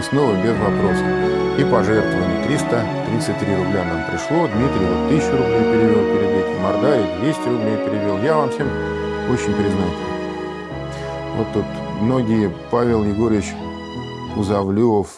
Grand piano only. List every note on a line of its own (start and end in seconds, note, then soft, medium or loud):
0.00 0.51 C#4 soft
0.54 2.50 C#2 medium
1.22 2.28 A3 soft
1.88 4.48 E4 soft
1.88 4.48 C#5 soft
4.53 6.54 D#2 medium
5.19 6.29 F#3 soft
5.86 8.57 D#4 soft
5.86 8.57 A#4 soft
8.61 10.67 D#2 soft
9.28 10.41 G#3 soft
10.00 10.67 D#4 soft
10.00 10.67 B4 soft
10.71 12.85 C#2 soft
11.46 12.61 G#3 soft
12.18 12.85 E4 soft
12.18 12.85 B4 soft
12.89 14.63 E2 soft
13.24 13.81 G#3 soft
13.60 13.92 E4 soft
13.60 13.92 B4 soft
13.95 14.50 B2 soft
14.30 14.60 E4 soft
14.30 14.60 B4 soft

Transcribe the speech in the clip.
снова без вопроса. И пожертвования. 333 рубля нам пришло. Дмитрий вот 1000 рублей перевел перед этим. Мордарий 200 рублей перевел. Я вам всем очень признателен. Вот тут многие, Павел Егорович Кузовлев,